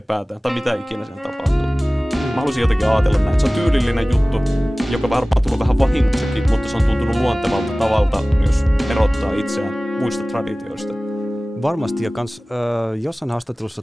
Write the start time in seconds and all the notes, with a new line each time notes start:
0.49 C4
1.16 C#4
1.44 C#2 C4 D#4 F4 G#4, kick, closed hi-hat
1.49 F4
1.74 F4
1.79 D#4, closed hi-hat
2.00 muted upright bass stroke
2.11 D#2 F4, snare, closed hi-hat
2.42 F4
2.47 F#4, closed hi-hat
2.64 kick
2.78 C#2 B3 D#4 F4 G#4, closed hi-hat
2.99 kick
3.08 F4
3.13 D#4, kick, closed hi-hat
3.33 kick
3.46 G#2, snare, closed hi-hat
3.67 kick
3.79 F1 B3 D#4 F4 A#4, closed hi-hat
4.12 F#1 A3 C#4 E4 G#4, kick, closed hi-hat
4.46 closed hi-hat
4.67 muted upright bass stroke
4.78 A1, snare, closed hi-hat
5.14 closed hi-hat
5.31 kick
5.45 B1 A3 C#4 D#4 F#4, closed hi-hat
5.66 kick
5.80 B3, kick, closed hi-hat
6.00 kick
6.13 C#2, snare, closed hi-hat
6.45 B1 A3 C#4 D#4 F4, kick, closed hi-hat
6.78 C#2 G#3 D#4 F4 C5, kick, closed hi-hat
7.13 F4, closed hi-hat
7.34 muted upright bass stroke
7.45 D#2, snare, closed hi-hat
7.68 D#4
7.81 F4, closed hi-hat
7.98 kick
8.09 G#3 C4 C5
8.13 C#2 C#4 D#4 G#4, closed hi-hat
8.32 kick
8.46 kick, closed hi-hat
8.66 kick
8.79 C2, snare, closed hi-hat
9.00 kick
9.11 G#3 C4 D#4 G#4, closed hi-hat
9.33 muted upright bass stroke
9.45 G#3 D#4 F4 C5
10.77 G#3 D#4 G#4 C5
11.78 G#3 C4 D#4 F4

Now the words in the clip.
päätään, tai mitä ikinä siinä tapahtuu. Hmm. Mä haluaisin jotenkin ajatella näin. Se on tyylillinen juttu, joka varmaan on tullut vähän vahingossakin, mutta se on tuntunut luontevalta tavalta myös erottaa itseään muista traditioista. Varmasti, ja kans, äh, jossain haastattelussa